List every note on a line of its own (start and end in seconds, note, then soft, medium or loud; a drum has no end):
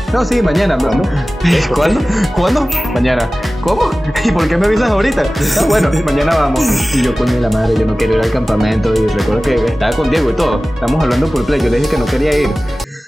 0.00 3.88 F#3 medium
0.08 0.89 G#2 medium
0.08 0.89 F#3 medium
0.08 0.89 B3 medium
0.08 0.16 D#4 loud
0.08 3.88 D#4 medium
0.08 3.88 G#4 medium
0.08 3.88 B4 medium
0.08 0.16 D#5 medium
0.08 kick loud
0.08 closed hi-hat medium
0.20 0.27 F#1 medium
0.20 0.31 D#4 medium
0.20 0.31 D#5 medium
0.32 0.40 F#1 medium
0.32 0.40 G#4 medium
0.32 0.40 G#5 medium
0.32 snare soft
0.32 closed hi-hat medium
0.32 closed hi-hat loud
0.44 0.51 F#1 medium
0.44 0.49 D#4 medium
0.44 0.49 D#5 medium
0.56 0.64 B4 loud
0.56 0.64 B5 medium
0.56 kick loud
0.56 snare loud
0.56 clap loud
0.56 closed hi-hat medium
0.68 0.76 F#1 medium
0.79 0.88 F#1 loud
0.79 0.91 D#4 medium
0.79 0.91 D#5 medium
0.79 closed hi-hat medium
0.79 closed hi-hat loud
0.79 low woodblock soft
0.92 0.99 F#1 medium
0.92 1.49 G#2 medium
0.92 1.49 F#3 medium
0.92 1.49 B3 medium
0.92 1.00 F#5 loud
0.92 1.00 F#6 medium
1.04 1.12 B4 medium
1.04 1.12 B5 medium
1.04 kick loud
1.04 closed hi-hat medium
1.16 1.23 F#1 medium
1.16 1.21 G#4 loud
1.16 1.21 G#5 medium
1.16 snare medium
1.27 1.36 F#1 loud
1.27 1.36 G#4 medium
1.27 1.36 G#5 medium
1.27 closed hi-hat medium
1.27 closed hi-hat loud
1.40 1.47 F#1 medium
1.40 1.48 F#4 loud
1.40 1.48 F#5 medium
1.40 closed hi-hat soft
1.52 1.97 G#2 medium
1.52 1.97 F#3 medium
1.52 1.97 B3 medium
1.52 1.60 B4 loud
1.52 1.60 B5 medium
1.52 kick loud
1.52 snare loud
1.52 clap loud
1.52 closed hi-hat medium
1.64 1.71 F#1 medium
1.64 1.75 F#4 medium
1.64 1.75 F#5 medium
1.64 low woodblock soft
1.76 1.84 F#1 medium
1.76 1.88 D#4 medium
1.76 1.87 D#5 medium
1.76 snare soft
1.76 closed hi-hat medium
1.76 closed hi-hat loud
1.88 1.96 F#1 medium
1.88 snare medium
2.00 2.81 G#2 medium
2.00 2.81 F#3 medium
2.00 2.81 B3 medium
2.00 2.08 B4 medium
2.00 2.08 B5 medium
2.00 kick loud
2.00 closed hi-hat medium
2.12 2.20 F#1 medium
2.12 2.23 B4 medium
2.12 2.23 B5 medium
2.24 2.32 F#1 medium
2.24 2.35 F#5 loud
2.24 2.35 F#6 medium
2.24 snare soft
2.24 closed hi-hat loud
2.24 closed hi-hat medium
2.36 2.43 F#1 medium
2.36 clap soft
2.47 2.56 B4 loud
2.47 2.56 B5 medium
2.47 kick loud
2.47 snare loud
2.47 clap loud
2.47 closed hi-hat medium
2.47 low woodblock soft
2.60 2.67 F#1 medium
2.60 2.71 F#4 medium
2.60 2.71 F#5 medium
2.60 closed hi-hat soft
2.72 2.80 F#1 loud
2.72 2.83 D#4 loud
2.72 2.83 D#5 medium
2.72 snare soft
2.72 closed hi-hat loud
2.72 closed hi-hat medium
2.84 2.91 F#1 medium
2.84 3.41 G#2 medium
2.84 3.41 F#3 medium
2.84 3.41 B3 medium
2.84 closed hi-hat soft
2.96 3.04 G#4 medium
2.96 3.04 G#5 medium
2.96 kick loud
2.96 closed hi-hat medium
3.08 3.15 F#1 medium
3.08 3.19 B4 medium
3.08 3.19 B5 medium
3.20 3.28 F#1 loud
3.20 3.31 B4 medium
3.20 3.31 B5 medium
3.20 closed hi-hat medium
3.20 closed hi-hat loud
3.32 3.40 F#1 medium
3.32 3.40 D#5 loud
3.32 3.40 D#6 medium
3.32 snare soft
3.32 low woodblock soft
3.44 3.89 G#2 medium
3.44 3.89 F#3 medium
3.44 3.89 B3 medium
3.44 3.52 B4 loud
3.44 3.52 B5 medium
3.44 kick loud
3.44 snare loud
3.44 clap loud
3.44 closed hi-hat loud
3.56 3.64 F#1 medium
3.56 snare soft
3.68 3.76 F#1 loud
3.68 closed hi-hat loud
3.68 open hi-hat medium
3.80 3.88 F#1 medium
3.80 3.85 D#5 loud
3.80 3.85 D#6 medium
3.80 snare medium
3.92 4.73 C#3 medium
3.92 7.72 E3 medium
3.92 4.73 E3 medium
3.92 11.56 D#4 medium
3.92 4.00 D#4 loud
3.92 4.73 D#4 medium
3.92 7.72 G#4 medium
3.92 7.72 C#5 medium
3.92 4.00 D#5 medium
3.92 kick loud
3.92 closed hi-hat medium
4.04 4.12 F#1 medium
4.04 4.15 D#4 medium
4.04 4.15 D#5 medium
4.16 4.24 F#1 loud
4.16 4.24 G#4 medium
4.16 4.24 G#5 medium
4.16 snare soft
4.16 closed hi-hat loud
4.16 closed hi-hat medium
4.28 4.36 F#1 medium
4.28 4.33 D#4 medium
4.28 4.33 D#5 medium
4.28 low woodblock medium
4.40 4.48 C#5 loud
4.40 4.48 C#6 medium
4.40 kick loud
4.40 snare loud
4.40 clap loud
4.40 closed hi-hat medium
4.52 4.59 F#1 medium
4.64 4.72 F#1 loud
4.64 4.76 D#4 medium
4.64 4.76 D#5 medium
4.64 closed hi-hat medium
4.76 4.84 F#1 medium
4.76 5.33 C#3 medium
4.76 5.33 E3 medium
4.76 5.33 D#4 medium
4.76 4.84 E5 loud
4.76 4.84 E6 medium
4.88 4.96 C#5 medium
4.88 4.96 C#6 medium
4.88 kick loud
4.88 closed hi-hat medium
5.00 5.08 F#1 medium
5.00 5.05 G#4 loud
5.00 5.05 G#5 medium
5.00 snare medium
5.12 5.20 E1 loud
5.12 5.20 G#4 medium
5.12 5.20 G#5 medium
5.12 closed hi-hat loud
5.12 closed hi-hat medium
5.12 low woodblock medium
5.24 5.32 F#1 medium
5.24 5.32 E4 loud
5.24 5.32 E5 medium
5.24 closed hi-hat soft
5.36 5.81 C#3 medium
5.36 5.81 E3 medium
5.36 5.81 D#4 medium
5.36 5.44 C#5 loud
5.36 5.44 C#6 medium
5.36 kick loud
5.36 snare loud
5.36 clap loud
5.36 closed hi-hat medium
5.48 5.56 F#1 medium
5.48 5.59 E4 medium
5.48 5.59 E5 medium
5.60 5.68 F#1 loud
5.60 5.71 D#4 medium
5.60 5.71 D#5 medium
5.60 snare soft
5.60 closed hi-hat medium
5.60 closed hi-hat loud
5.72 5.80 F#1 medium
5.72 snare medium
5.83 6.65 C#3 medium
5.83 6.65 E3 medium
5.83 6.65 D#4 medium
5.83 5.92 C#5 medium
5.83 5.92 C#6 medium
5.83 kick loud
5.83 closed hi-hat medium
5.96 6.04 F#1 medium
5.96 6.07 C#5 medium
5.96 6.07 C#6 medium
5.96 low woodblock medium
6.08 6.16 F#1 medium
6.08 6.20 E5 loud
6.08 6.20 E6 medium
6.08 snare soft
6.08 closed hi-hat loud
6.08 closed hi-hat medium
6.20 6.28 F#1 medium
6.20 6.25 D#5 loud
6.20 6.25 D#6 medium
6.20 clap soft
6.32 6.40 C#5 loud
6.32 6.40 C#6 medium
6.32 kick loud
6.32 snare loud
6.32 clap loud
6.32 closed hi-hat loud
6.44 6.52 F#1 medium
6.44 6.55 E4 medium
6.44 6.55 E5 medium
6.44 closed hi-hat soft
6.56 6.64 F#1 loud
6.56 6.68 D#4 loud
6.56 6.68 D#5 medium
6.56 snare soft
6.56 closed hi-hat medium
6.67 6.76 F#1 medium
6.67 7.25 C#3 medium
6.67 7.25 E3 medium
6.67 7.25 D#4 medium
6.67 closed hi-hat soft
6.80 6.88 G#4 medium
6.80 6.88 G#5 medium
6.80 kick loud
6.80 closed hi-hat loud
6.80 low woodblock medium
6.92 7.00 F#1 medium
6.92 7.03 C#5 medium
6.92 7.03 C#6 medium
7.04 7.12 E1 loud
7.04 7.16 C#5 medium
7.04 7.16 C#6 medium
7.04 closed hi-hat loud
7.04 closed hi-hat medium
7.16 7.24 F#1 medium
7.16 7.24 D#5 loud
7.16 7.24 D#6 medium
7.16 snare medium
7.28 7.73 C#3 medium
7.28 7.73 E3 medium
7.28 7.73 D#4 medium
7.28 7.36 C#5 loud
7.28 7.36 C#6 medium
7.28 kick loud
7.28 snare loud
7.28 clap loud
7.28 closed hi-hat loud
7.40 7.48 F#1 medium
7.40 snare medium
7.52 7.60 F#1 loud
7.52 closed hi-hat medium
7.52 open hi-hat medium
7.63 7.72 F#1 medium
7.63 snare medium
7.63 low woodblock medium
7.76 8.57 C#3 medium
7.76 12.84 F#3 medium
7.76 8.57 B3 medium
7.76 7.84 D#4 loud
7.76 8.57 D#4 medium
7.76 11.56 B4 medium
7.76 12.84 C#5 medium
7.76 7.84 D#5 medium
7.76 kick loud
7.76 closed hi-hat medium
7.88 7.96 F#1 medium
7.88 7.99 D#4 medium
7.88 7.99 D#5 medium
7.99 8.08 F#1 loud
7.99 8.08 B4 medium
7.99 8.08 B5 medium
7.99 snare soft
7.99 closed hi-hat medium
7.99 closed hi-hat loud
8.12 8.20 F#1 medium
8.12 8.17 D#4 medium
8.12 8.17 D#5 medium
8.24 8.32 C#5 loud
8.24 8.32 C#6 medium
8.24 kick loud
8.24 snare loud
8.24 clap loud
8.24 closed hi-hat medium
8.36 8.44 F#1 medium
8.48 8.56 F#1 loud
8.48 8.59 D#4 medium
8.48 8.60 D#5 medium
8.48 closed hi-hat medium
8.48 low woodblock medium
8.60 8.68 F#1 medium
8.60 9.17 C#3 medium
8.60 9.17 B3 medium
8.60 9.17 D#4 medium
8.60 8.68 F#5 loud
8.60 8.68 F#6 medium
8.72 8.80 C#5 medium
8.72 8.80 C#6 medium
8.72 kick loud
8.72 closed hi-hat medium
8.84 8.91 F#1 medium
8.84 8.89 B4 loud
8.84 8.89 B5 medium
8.84 snare medium
8.96 9.04 F#1 loud
8.96 9.04 B4 medium
8.96 9.04 B5 medium
8.96 closed hi-hat loud
8.96 closed hi-hat medium
9.08 9.16 F#1 medium
9.08 9.16 F#4 loud
9.08 9.16 F#5 medium
9.08 closed hi-hat soft
9.19 9.65 C#3 medium
9.19 9.65 B3 medium
9.19 9.65 D#4 medium
9.19 9.28 C#5 loud
9.19 9.28 C#6 medium
9.19 kick loud
9.19 snare loud
9.19 clap loud
9.19 closed hi-hat medium
9.32 9.40 F#1 medium
9.32 9.43 F#4 medium
9.32 9.43 F#5 medium
9.32 low woodblock medium
9.44 9.52 F#1 loud
9.44 9.55 D#4 medium
9.44 9.55 D#5 medium
9.44 snare soft
9.44 closed hi-hat medium
9.56 9.63 F#1 medium
9.56 snare medium
9.67 10.49 C#3 medium
9.67 10.49 B3 medium
9.67 10.49 D#4 medium
9.67 9.76 C#5 medium
9.67 9.76 C#6 medium
9.67 kick loud
9.67 closed hi-hat medium
9.80 9.88 F#1 medium
9.80 9.91 C#5 medium
9.80 9.91 C#6 medium
9.92 10.00 F#1 loud
9.92 10.03 F#5 loud
9.92 10.03 F#6 medium
9.92 snare soft
9.92 closed hi-hat medium
9.92 closed hi-hat loud
10.04 10.12 F#1 medium
10.04 10.09 D#5 loud
10.04 10.09 D#6 medium
10.16 10.24 C#5 loud
10.16 10.24 C#6 medium
10.16 kick loud
10.16 snare loud
10.16 clap loud
10.16 closed hi-hat medium
10.16 low woodblock medium
10.28 10.36 F#1 medium
10.28 10.39 F#4 medium
10.28 10.39 F#5 medium
10.28 closed hi-hat soft
10.39 10.48 F#1 loud
10.39 10.51 D#4 loud
10.39 10.51 D#5 medium
10.39 snare loud
10.39 closed hi-hat medium
10.52 10.60 F#1 medium
10.52 11.09 C#3 medium
10.52 11.09 B3 medium
10.52 11.09 D#4 medium
10.64 10.72 B4 medium
10.64 10.72 B5 medium
10.64 kick loud
10.64 closed hi-hat medium
10.76 10.84 F#1 medium
10.76 10.87 C#5 medium
10.76 10.87 C#6 medium
10.88 10.96 F#1 loud
10.88 10.99 C#5 medium
10.88 10.99 C#6 medium
10.88 closed hi-hat medium
10.88 closed hi-hat loud
11.00 11.07 F#1 medium
11.00 11.08 D#5 loud
11.00 11.08 D#6 medium
11.00 snare soft
11.00 low woodblock medium
11.11 11.57 C#3 medium
11.11 11.57 B3 medium
11.11 11.57 D#4 medium
11.11 11.20 C#5 loud
11.11 11.20 C#6 medium
11.11 kick loud
11.11 snare loud
11.11 clap loud
11.11 closed hi-hat medium
11.24 11.32 F#2 medium
11.24 snare loud
11.24 closed hi-hat medium
11.36 11.44 F#1 loud
11.36 snare soft
11.36 closed hi-hat medium
11.36 open hi-hat medium
11.47 11.55 F#1 medium
11.47 snare soft
11.60 12.41 A2 medium
11.60 12.41 F#3 medium
11.60 12.84 C#4 medium
11.60 12.41 C#4 medium
11.60 11.68 F#4 loud
11.60 12.84 A4 medium
11.60 11.68 F#5 medium
11.60 kick loud
11.60 closed hi-hat medium
11.60 crash medium
11.60 ride medium
11.60 tambourine medium
11.72 11.79 F#1 medium
11.72 11.83 F#4 medium
11.72 11.83 F#5 medium
11.84 11.92 F#1 medium
11.84 11.92 C#5 medium
11.84 11.92 C#6 medium
11.84 snare soft
11.84 closed hi-hat medium
11.84 closed hi-hat loud
11.84 tambourine loud
11.96 12.04 F#1 medium
11.96 12.01 F#4 medium
11.96 12.01 F#5 medium
11.96 tambourine soft
11.96 low woodblock medium
12.07 12.16 F#5 loud
12.07 12.16 F#6 medium
12.07 kick loud
12.07 snare loud
12.07 clap loud
12.07 closed hi-hat medium
12.07 ride medium
12.07 tambourine soft
12.20 12.28 F#1 medium
12.20 tambourine soft
12.32 12.40 F#1 loud
12.32 12.44 F#4 medium
12.32 12.44 F#5 medium
12.32 closed hi-hat loud
12.32 closed hi-hat medium
12.32 tambourine medium
12.44 12.52 F#1 medium
12.44 12.84 A2 medium
12.44 12.84 F#3 medium
12.44 12.84 C#4 medium
12.44 12.52 C#6 loud
12.44 tambourine soft
12.56 12.64 F#5 medium
12.56 12.64 F#6 medium
12.56 kick loud
12.56 closed hi-hat medium
12.56 ride medium
12.56 tambourine medium
12.68 12.76 F#1 medium
12.68 12.73 C#5 loud
12.68 12.73 C#6 medium
12.68 snare medium
12.68 tambourine soft
12.80 12.84 E1 loud
12.80 12.84 C#5 medium
12.80 12.84 C#6 medium
12.80 closed hi-hat loud
12.80 closed hi-hat medium
12.80 tambourine loud
12.80 low woodblock medium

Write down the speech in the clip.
No, sí, mañana. ¿Cuándo? ¿Cuándo? ¿Cuándo? Mañana. ¿Cómo? ¿Y por qué me avisas ahorita? Ah, bueno, mañana vamos. Y yo, coño de la madre, yo no quiero ir al campamento. Y recuerdo que estaba con Diego y todo. Estamos hablando por play. Yo le dije que no quería ir.